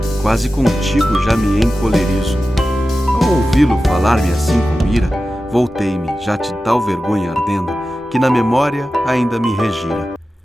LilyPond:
<<
  \new Staff \with { instrumentName = "Celesta" } { \time 4/4 \key g \major \tempo 4 = 94 r4. e'''16 d'''2~ d'''16 | c'''8. b''16 a''8. g''16 fis''4. r8 | g''4. g''4 b''4 b''8~ | b''8. a''16 b''4 b''8. c'''16 d'''8. r16 | }
  \new Staff \with { instrumentName = "Grand piano" } { \time 4/4 \key g \major <d' g' b'>4 <d' g' b'>4 <d' g' d''>8 <d' g' b'>8 <d' g' b'>4 | <e' g' c''>4 <e' g' c''>4 <fis' a' d''>8 <fis' a' e''>8 <fis' a' d''>4 | <d' g' b' g''>4 <d' g' b' g''>4 <d' g' b' a''>4 <d' g' b' g''>4 | <e' g' b' g''>4 <e' g' b' fis'' g''>4 <e' g' b' d''>4 <e' g' b' d''>8 <d' g' b' g''>8 | }
  \new Staff \with { instrumentName = "Grand piano" } { \clef bass \time 4/4 \key g \major g,4 r2. | c4. r8 d4. r8 | g,4. r2 r8 | e4. r2 g,8 | }
  \new Staff \with { instrumentName = "Analog synth bass" } { \clef bass \time 4/4 \key g \major g,,4 g,,4 g,,4. b,,8 | c,4 c,4 d,4. fis,,8 | r1 | r1 | }
  \new DrumStaff \with { instrumentName = "Drums" } \drummode { \time 4/4 <hho hhp>8 <hho hhp>8 <hho hhp sn>8 <hho hhp>8 <hho hhp bd>8 <hho hhp bd>8 <hho hhp sn>16 hho16 <hho hhp>16 hhp16 | <hho hhp bd>8 <hho hhp>8 <hho hhp sn>8 <hho hhp bd>8 <hho hhp bd>8 <hho hhp>16 sn16 sn8 toml16 tomfh16 | r4 r4 r4 r4 | r4 r4 r4 r4 | }
>>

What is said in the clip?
quase contigo já me encolerizo. Ao ouvi-lo falar-me assim com ira, voltei-me, já de tal vergonha ardendo, que na memória ainda me regira.